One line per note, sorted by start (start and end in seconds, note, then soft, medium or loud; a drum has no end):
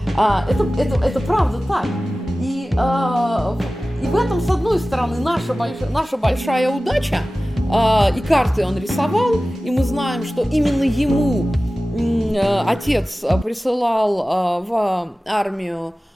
0.00 0.16 G#1 loud
0.00 0.45 F#3 medium
0.00 0.46 A#3 medium
0.00 0.46 C4 medium
0.00 0.47 G#4 medium
0.07 snare loud
0.07 closed hi-hat medium
0.29 0.45 G#1 loud
0.29 closed hi-hat soft
0.50 1.07 G#1 loud
0.50 1.78 F#3 medium
0.50 1.78 A#3 medium
0.50 1.79 C4 medium
0.50 1.79 G#4 medium
0.50 kick medium
0.50 closed hi-hat medium
0.74 closed hi-hat medium
0.95 kick loud
0.95 closed hi-hat medium
1.17 1.33 G#1 medium
1.17 snare soft
1.17 closed hi-hat medium
1.39 1.71 C2 medium
1.39 kick loud
1.39 closed hi-hat medium
1.62 closed hi-hat medium
1.83 2.15 G#2 medium
1.83 2.66 F#3 medium
1.83 2.66 A#3 medium
1.83 2.67 C4 medium
1.83 2.67 G#4 medium
1.83 snare loud
1.83 closed hi-hat medium
2.06 closed hi-hat soft
2.27 2.43 F2 medium
2.27 closed hi-hat medium
2.50 closed hi-hat medium
2.71 3.98 F3 loud
2.71 3.99 A#3 medium
2.71 3.99 C#4 medium
2.71 4.00 G#4 loud
2.71 kick loud
2.71 closed hi-hat medium
2.93 closed hi-hat medium
3.16 closed hi-hat medium
3.38 3.69 A#1 medium
3.38 closed hi-hat medium
3.60 snare loud
3.60 closed hi-hat medium
3.82 3.98 A#1 medium
3.82 closed hi-hat soft
4.03 4.60 A#1 medium
4.03 5.77 F3 medium
4.03 5.78 A#3 medium
4.03 5.78 C#4 medium
4.03 5.79 G#4 loud
4.03 closed hi-hat medium
4.27 closed hi-hat medium
4.48 kick loud
4.48 closed hi-hat medium
4.70 4.86 A#1 medium
4.70 closed hi-hat soft
4.92 5.23 D#2 medium
4.92 closed hi-hat medium
5.15 closed hi-hat medium
5.36 5.68 A#2 medium
5.36 snare loud
5.36 closed hi-hat medium
5.59 closed hi-hat soft
5.80 5.96 G#1 medium
5.80 closed hi-hat medium
6.02 closed hi-hat medium
6.23 7.51 F#3 medium
6.23 7.51 A#3 medium
6.23 7.52 C4 medium
6.23 7.53 G#4 medium
6.23 kick loud
6.23 closed hi-hat medium
6.47 closed hi-hat medium
6.69 closed hi-hat medium
6.91 7.22 G#1 loud
6.91 closed hi-hat medium
7.13 snare loud
7.13 closed hi-hat medium
7.35 7.51 G#1 medium
7.35 closed hi-hat medium
7.56 8.13 G#1 medium
7.56 8.83 F#3 medium
7.56 8.84 A#3 medium
7.56 8.84 C4 medium
7.56 8.85 G#4 medium
7.56 kick medium
7.56 closed hi-hat medium
7.80 closed hi-hat medium
8.00 kick loud
8.00 closed hi-hat medium
8.23 8.39 G#1 medium
8.23 snare soft
8.23 closed hi-hat medium
8.45 8.76 C2 medium
8.45 kick medium
8.45 closed hi-hat medium
8.68 closed hi-hat medium
8.89 9.21 G#2 medium
8.89 9.72 F#3 medium
8.89 9.72 A#3 medium
8.89 9.73 C4 medium
8.89 9.73 G#4 medium
8.89 snare loud
8.89 closed hi-hat medium
9.12 closed hi-hat medium
9.33 9.49 F2 medium
9.33 closed hi-hat medium
9.55 closed hi-hat medium
9.76 11.04 F3 medium
9.76 11.04 A#3 medium
9.76 11.05 C#4 medium
9.76 11.06 G#4 loud
9.76 kick loud
9.76 closed hi-hat medium
9.99 closed hi-hat medium
10.22 closed hi-hat medium
10.44 10.75 A#1 loud
10.44 closed hi-hat medium
10.65 snare loud
10.65 closed hi-hat medium
10.88 11.03 A#1 medium
10.88 closed hi-hat soft
11.08 11.66 A#1 loud
11.08 12.83 F3 medium
11.08 12.83 A#3 medium
11.08 12.84 C#4 medium
11.08 12.84 G#4 loud
11.08 closed hi-hat medium
11.32 closed hi-hat medium
11.54 kick loud
11.54 closed hi-hat medium
11.76 11.92 A#1 medium
11.76 closed hi-hat medium
11.98 12.29 D#2 medium
11.98 closed hi-hat medium
12.20 closed hi-hat medium
12.42 12.73 A#2 medium
12.42 snare loud
12.42 closed hi-hat medium
12.64 closed hi-hat soft
12.86 13.02 G#1 medium
12.86 closed hi-hat medium
13.09 closed hi-hat medium
13.29 13.42 F#3 medium
13.29 13.42 A#3 medium
13.29 13.42 C4 medium
13.29 13.42 G#4 medium
13.29 kick loud
13.29 closed hi-hat medium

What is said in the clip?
А, это, это, это правда так. И, а, и в этом, с одной стороны, наша, больш, наша большая удача, а, и карты он рисовал, и мы знаем, что именно ему отец э, присылал э, в армию